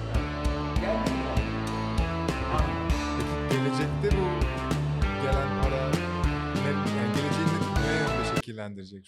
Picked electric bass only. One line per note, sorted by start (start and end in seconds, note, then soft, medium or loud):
0.00 0.14 A1 medium
0.15 0.72 D2 medium
0.76 1.05 A1 loud
1.08 1.36 C2 medium
1.37 1.94 A1 medium
1.98 2.27 E2 medium
2.30 2.58 C2 medium
2.59 2.87 E2 loud
2.89 3.46 D2 loud
3.50 3.79 C3 medium
3.81 4.09 D2 medium
4.11 4.39 D2 loud
4.41 4.70 C2 loud
4.72 5.00 D2 medium
5.02 5.59 G2 medium
5.63 5.91 D2 medium
5.93 6.22 F2 medium
6.23 6.52 D2 medium
6.55 6.83 G2 medium
6.85 7.13 G#2 medium
7.15 7.71 G2 medium
7.76 7.96 A1 medium
8.07 8.27 A1 medium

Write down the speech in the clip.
evet. Geldiği gibi mala gidiyor yani. Anında. Peki gelecekte bu gelen para ne, yani geleceği ne, ne yönde şekillendirecek?